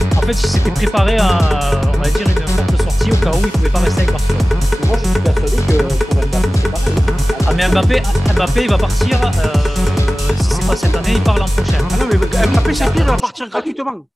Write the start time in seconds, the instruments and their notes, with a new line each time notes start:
0.01 acid bass F#2, cross-stick, closed hi-hat
0.11 kick, snare, closed hi-hat, ride
0.22 sub bass F#1, acid bass F#2, cross-stick, closed hi-hat
0.33 sub bass F#1, open hi-hat, ride
0.44 acid bass F#1, cross-stick, closed hi-hat, ride
0.54 acid bass F#2, kick, snare, closed hi-hat, ride
0.65 sub bass F#1, acid bass F#3, cross-stick, closed hi-hat
0.76 sub bass F#1, acid bass C#3, open hi-hat, ride
0.87 cross-stick, closed hi-hat, ride
0.96 acid bass F#2, kick, closed hi-hat, ride
1.08 sub bass F#1, cross-stick, closed hi-hat
1.18 sub bass F#1, acid bass F#3, open hi-hat, ride
1.29 acid bass F#2, cross-stick, snare, closed hi-hat
1.40 acid bass F#2, kick, snare, closed hi-hat, ride
1.51 sub bass F#1, acid bass F#2, cross-stick, closed hi-hat
1.61 sub bass F#1, open hi-hat, ride
1.72 acid bass F#1, cross-stick, closed hi-hat
1.82 acid bass F#2, kick, closed hi-hat, ride
1.94 sub bass F#1, acid bass F#3, cross-stick, closed hi-hat
2.04 sub bass F#1, acid bass C#3, open hi-hat, ride
2.15 cross-stick, snare, closed hi-hat
2.25 acid bass F#2, kick, snare, closed hi-hat, ride
2.36 sub bass F#1, cross-stick, closed hi-hat
2.47 sub bass F#1, acid bass F#3, snare, open hi-hat, ride
2.58 acid bass F#2, cross-stick, closed hi-hat
2.68 acid bass F#2, kick, closed hi-hat, ride
2.79 sub bass F#1, acid bass F#2, cross-stick, closed hi-hat, ride
2.90 sub bass F#1, open hi-hat, ride
3.01 acid bass F#1, cross-stick, closed hi-hat, ride
3.11 acid bass F#2, kick, snare, closed hi-hat, ride
3.22 sub bass F#1, acid bass F#3, cross-stick, closed hi-hat, ride
3.32 sub bass F#1, acid bass C#3, open hi-hat, ride
3.44 cross-stick, closed hi-hat, ride
3.53 acid bass F#2, kick, closed hi-hat, ride
3.65 sub bass F#1, cross-stick, closed hi-hat, ride
3.75 sub bass F#1, acid bass F#3, open hi-hat, ride
3.86 acid bass F#2, cross-stick, closed hi-hat, ride
3.97 kick, snare, closed hi-hat, ride
4.08 sub bass F#1, acid bass F#2, cross-stick, closed hi-hat, ride
4.18 sub bass F#1, open hi-hat, ride
4.29 acid bass F#1, cross-stick, closed hi-hat, ride
4.40 acid bass F#2, kick, closed hi-hat, ride
4.51 sub bass F#1, acid bass F#3, cross-stick, closed hi-hat, ride
4.61 sub bass F#1, acid bass C#3, open hi-hat, ride
4.72 cross-stick, snare, closed hi-hat, ride
4.82 acid bass F#2, kick, snare, closed hi-hat, ride
4.93 sub bass F#1, cross-stick, closed hi-hat, ride
5.04 sub bass F#1, acid bass F#3, open hi-hat, ride
5.15 acid bass F#2, cross-stick, closed hi-hat, ride
5.25 acid bass F#2, kick, closed hi-hat, ride
5.36 sub bass F#1, acid bass F#2, cross-stick, closed hi-hat, ride
5.47 sub bass F#1, open hi-hat, ride
5.58 acid bass F#1, cross-stick, snare, closed hi-hat, ride
5.68 acid bass F#2, kick, snare, closed hi-hat, ride
5.79 sub bass F#1, acid bass F#3, cross-stick, closed hi-hat, ride
5.90 sub bass F#1, acid bass C#3, open hi-hat, ride
6.01 cross-stick, closed hi-hat, ride
6.11 acid bass F#2, kick, closed hi-hat, ride
6.22 sub bass F#1, cross-stick, closed hi-hat, ride
6.32 sub bass F#1, acid bass F#3, open hi-hat, ride
6.44 acid bass F#2, cross-stick, closed hi-hat, ride
6.54 acid bass F#2, kick, snare, closed hi-hat, ride
6.65 sub bass F#1, acid bass F#2, cross-stick, closed hi-hat, ride
6.75 sub bass F#1, open hi-hat, ride
6.86 acid bass F#1, cross-stick, closed hi-hat, ride
6.97 acid bass F#2, kick, closed hi-hat, ride
7.08 sub bass F#1, acid bass F#3, cross-stick, closed hi-hat, ride
7.18 sub bass F#1, acid bass C#3, open hi-hat, ride
7.29 cross-stick, closed hi-hat, ride
7.40 acid bass F#2, kick, snare, closed hi-hat, ride
7.51 sub bass F#1, cross-stick, closed hi-hat, ride
7.61 sub bass F#1, acid bass F#3, open hi-hat, ride
7.72 acid bass F#2, cross-stick, closed hi-hat, ride
7.83 acid bass F#2, kick, closed hi-hat, ride
7.94 sub bass F#1, acid bass F#2, cross-stick, closed hi-hat, ride
8.04 sub bass F#1, open hi-hat, ride
8.15 acid bass F#1, cross-stick, snare, closed hi-hat, ride
8.25 acid bass F#2, kick, snare, closed hi-hat, ride
8.36 sub bass F#1, acid bass F#3, cross-stick, closed hi-hat, ride
8.47 sub bass F#1, acid bass C#3, open hi-hat, ride
8.58 cross-stick, closed hi-hat, ride
8.68 acid bass F#2, kick, closed hi-hat, ride
8.79 sub bass F#1, cross-stick, closed hi-hat, ride
8.90 sub bass F#1, acid bass A2, open hi-hat, ride
9.01 acid bass F#2, cross-stick, snare, closed hi-hat, ride
9.11 acid bass A3, kick, snare, closed hi-hat, ride
9.22 sub bass F#1, acid bass F#2, cross-stick, closed hi-hat, ride
9.32 sub bass F#1, acid bass F#2, open hi-hat, ride
9.44 acid bass G#2, cross-stick, closed hi-hat, ride
9.54 acid bass F#2, kick, closed hi-hat, crash, ride
9.65 sub bass F#1, cross-stick, closed hi-hat, ride
9.76 sub bass F#1, acid bass F#3, open hi-hat, ride
9.86 acid bass F#2, cross-stick, closed hi-hat, ride
9.97 acid bass F#2, kick, snare, closed hi-hat, ride
10.08 sub bass F#1, acid bass F#2, cross-stick, closed hi-hat, ride
10.19 sub bass F#1, open hi-hat, ride
10.29 acid bass F#1, cross-stick, closed hi-hat, ride
10.40 acid bass F#2, kick, closed hi-hat, ride
10.51 sub bass F#1, acid bass F#3, cross-stick, closed hi-hat, ride
10.61 sub bass F#1, acid bass F#3, open hi-hat, ride
10.72 cross-stick, closed hi-hat, ride
10.83 acid bass F#2, kick, snare, closed hi-hat, ride
10.94 sub bass F#1, cross-stick, closed hi-hat, ride
11.04 sub bass F#1, acid bass F#3, open hi-hat, ride
11.15 acid bass F#2, cross-stick, closed hi-hat, ride
11.26 acid bass F#2, kick, closed hi-hat, ride
11.36 sub bass F#1, acid bass F#2, cross-stick, closed hi-hat, ride
11.47 sub bass F#1, open hi-hat, ride
11.58 acid bass F#1, cross-stick, snare, closed hi-hat, ride
11.68 acid bass F#2, kick, snare, closed hi-hat, ride
11.79 sub bass F#1, acid bass F#3, cross-stick, closed hi-hat, ride
11.90 sub bass F#1, acid bass F#3, open hi-hat, ride
12.01 cross-stick, closed hi-hat, ride
12.11 acid bass F#2, kick, closed hi-hat, ride
12.22 sub bass F#1, cross-stick, closed hi-hat, ride
12.33 sub bass F#1, acid bass F#3, open hi-hat, ride
12.44 acid bass F#2, cross-stick, snare, closed hi-hat, ride
12.54 acid bass F#2, kick, snare, closed hi-hat, ride
12.65 sub bass F#1, acid bass F#2, cross-stick, closed hi-hat, ride
12.75 sub bass F#1, open hi-hat, ride
12.87 acid bass F#1, cross-stick, closed hi-hat, ride
12.97 acid bass F#2, kick, closed hi-hat, ride
13.08 sub bass F#1, acid bass F#3, cross-stick, closed hi-hat, ride